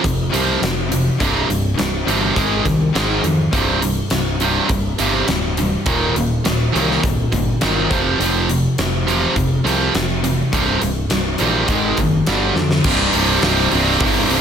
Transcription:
0.03 F1 F2 C3, kick, closed hi-hat
0.32 C2 F2 C3 F3, closed hi-hat
0.62 F1 F2 C3, snare, closed hi-hat
0.92 F2 C3, closed hi-hat
1.20 C1 C2 G2 C3, kick, closed hi-hat
1.49 C1 C2 G2, closed hi-hat
1.78 C1 C2 G2, snare, closed hi-hat
2.07 G1 C2 G2 C3, closed hi-hat
2.36 G#1 G#2 D#3 G#3, kick, closed hi-hat
2.65 C2 G#2 D#3, kick, snare, closed hi-hat
2.95 G#1 G#2 D#3 G#3, snare, closed hi-hat
3.24 F2 G#2 D#3, closed hi-hat
3.53 C1 C2 G2 C3, kick, closed hi-hat
3.82 C2 G2, closed hi-hat
4.10 C1 C2 G2, snare, closed hi-hat
4.40 C2 G2 C3, closed hi-hat
4.69 C1 C2 G2, kick, closed hi-hat
4.98 G1 C2 G2 C3, snare, closed hi-hat
5.27 D1 C2 G2, snare, closed hi-hat
5.57 C2 G2, closed hi-hat
5.86 D#1 D#2 A#2 D#3, kick, closed hi-hat
6.15 D#1 D#2 A#2, closed hi-hat
6.44 D#1 D#2 A#2, snare, closed hi-hat
6.72 C2 D#2 A#2 D#3, closed hi-hat
6.91 snare
7.03 C1 D#2 A#2, kick, closed hi-hat
7.32 G1 D#2 A#2, kick, closed hi-hat
7.61 G1 D#2 A#2 D#3, snare, closed hi-hat
7.90 F1 F2 C3 F3, kick, closed hi-hat
8.19 F1 F2 C3 F3, closed hi-hat
8.49 F2 C3, closed hi-hat
8.78 F1 F2 C3, snare, closed hi-hat
9.07 F2 C3 F3, closed hi-hat
9.36 F1 F2 C3, kick, closed hi-hat
9.64 C2 F2 C3 F3, snare, closed hi-hat
9.94 F1 F2 C3, snare, closed hi-hat
10.24 F2 C3, closed hi-hat
10.53 C1 C2 G2 C3, kick, closed hi-hat
10.82 C1 C2 G2, closed hi-hat
11.10 C1 C2 G2, snare, closed hi-hat
11.38 A#1 C2 G2 C3, closed hi-hat
11.68 G#1 G#2 D#3 G#3, kick, closed hi-hat
11.97 F#1 G#2 D#3, kick, closed hi-hat
12.26 G1 G2 D3 G3, snare, closed hi-hat
12.56 F2 G2 D3, snare
12.71 snare
12.84 C1 C2 G2 C3, kick, crash
13.13 C1 C2 G2 C3, open hi-hat
13.42 C1 C2 G2 C3, snare, open hi-hat
13.72 C1 C2 G2 C3, open hi-hat
14.00 G1 C2 G2 C3, kick, open hi-hat
14.29 C1 C2 G2 C3, open hi-hat

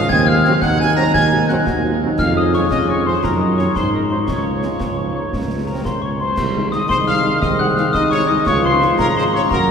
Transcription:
Already playing: F5
0.09 D#2 C4 G#5 G#6, concert bass drum, snare, crash
0.27 G#3 C4 F#4 F5 F6
0.45 F#3 G#3 C4 F#4, snare
0.62 D#2 D#4 F#5 F#6, concert bass drum, snare
0.78 G#3 C4 F#4 G#5 G#6
0.96 F#3 G#3 C4 F#4 A#5 A#6
1.14 D#2 G#5 G#6, concert bass drum, snare
1.32 G#3 C4 F#4
1.49 F#3 G#3 C4 F#4 F#5 F#6, snare
1.67 D#2 F#4, concert bass drum, snare
1.84 G#3 C4 F4 F#4
2.02 F#3 G#3 C4 D#4 F#4
2.19 F2 G#3 C#4 F4 F5 F6, concert bass drum, snare, crash
2.36 D#5 D#6
2.53 F3 C#4 C#5 C#6, snare
2.71 F2 C#4 D#5 D#6, concert bass drum, snare
2.89 C#5 C#6
3.06 F3 C#4 C5 C6
3.23 F#2 F#3 C#4 D#4 A#4 A#5, concert bass drum, snare
3.40 D#5 D#6
3.58 D#3 C#4 C#5 C#6, snare
3.76 G#2 F#3 G#3 D#4 C5 C6, concert bass drum, snare
3.92 A#4 A#5
4.10 F#3 D#4 C5 C6
4.28 C#2 F3 G#3 C#4 F4 C#5 C#6, concert bass drum, snare, crash
4.63 F3 C#4, snare
4.80 C#2 G#3, concert bass drum, snare
4.98 F3
5.17 A#3
5.33 C#2, concert bass drum, snare
5.51 G#3
5.67 C4 A#4 A#5
5.85 C#2 A#3 C5 C6, concert bass drum, snare
6.02 G#3 C#5 C#6
6.20 F#3 C5 C6
6.37 C2 D#3 G#3, concert bass drum, snare, crash
6.56 G#3 D#4
6.72 G#3 D#4 D#5 D#6, snare
6.89 C2 D#4 C5 C6, concert bass drum, snare
7.07 G#3 D#4 F5 F6
7.25 G#3 D#4
7.42 C2 C4 D#5 D#6, concert bass drum, snare
7.59 G#3 D#4 F#5 F#6
7.77 G#3 D#4 F5 F6, snare
7.93 C2 D#4 D#5 D#6, concert bass drum, snare
8.11 G#3 D#4 C#5 C#6
8.28 G#3 D#4 D#5 D#6
8.46 C#2 F3 G#3 F4 C#5 C#6, concert bass drum, snare, crash
8.64 G#3 C#4 F4 C5 C6
8.81 G#3 C#4 F4, snare
8.99 G#1 A#4 A#5, concert bass drum, snare
9.16 G#3 C#4 F4 C5 C6
9.34 G#3 C#4 F4 C#5 C#6
9.51 F#2 F#3 A#3 F#4 A#4 A#5, concert bass drum, snare

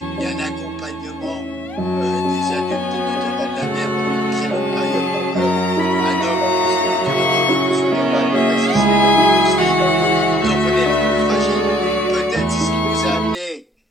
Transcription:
Already playing: E2 F#3 C#4 E4 C#5 A5
0.18 C#4 E4 C#5
0.67 E3
1.22 C#4 E4 C#5 E5
1.76 F#2 F#3 C#4 A5
2.02 F#4
2.25 F#3 C#4
2.49 F#4
2.70 B3 C#5 G#5
2.94 F#4
3.16 C#4
3.39 C#5
3.61 C#3 A3 F#4 A4 F#5
3.84 F#4
4.07 C#4
4.28 F#4
4.50 G#3 C#4 F#4 C#5 A5
4.72 F#4
4.94 F#3 C#4 G#4
5.14 C#5
5.35 F#2 F#3 C#4 A#4 A#5
5.56 F#4
5.77 E4 B5
5.98 F#4
6.19 A#3 F#4 E5 A#5
6.41 C#5
6.63 F#4
6.86 E5
7.05 C#3 A#3 E4 C#6
7.27 F#4
7.48 C#4 E4 F#4
7.70 F#4
7.91 B3 A#4 E5
8.13 C#5
8.32 A#3 F#4 G#4 E5
8.55 E5
8.74 C#2 G#3 E4 G#5
8.97 G#4
9.16 F#3 E4
9.58 E3 F#4 E5 F#5
9.80 C#5
10.01 E4 G#4
10.22 E5
10.41 D2 A3 F#4 E5
10.63 F#4
10.85 D4 B4
11.09 F#4
11.30 G#3 A4 D5
11.56 A4
11.81 F#3 F#4
12.08 D5
12.35 E2 A3 E4 C#6
12.61 E4
12.85 A3
13.10 E4

